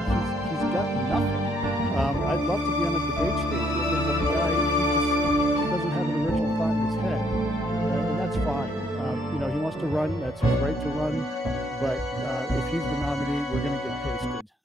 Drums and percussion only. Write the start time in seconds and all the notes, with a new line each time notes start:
0.08 taiko
1.11 taiko
1.63 taiko mid
1.80 taiko high
1.97 taiko low
2.14 taiko
3.18 taiko
4.22 taiko
5.25 taiko
6.29 taiko
7.32 taiko
8.35 taiko
9.39 taiko
9.91 taiko low-mid
10.08 taiko low-mid
10.26 taiko low
10.43 taiko
10.94 taiko
11.47 taiko
11.98 taiko
12.50 taiko
13.02 taiko
13.53 taiko
14.05 taiko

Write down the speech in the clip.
He's he's got nothing. Mhm. Um, I'd love to be on a debate stage with him, but the guy he just doesn't have an original thought in his head, uh, and that's fine. Uh, you know, he wants to run. That's his right to run. But uh, if he's the nominee, we're going to get pasted.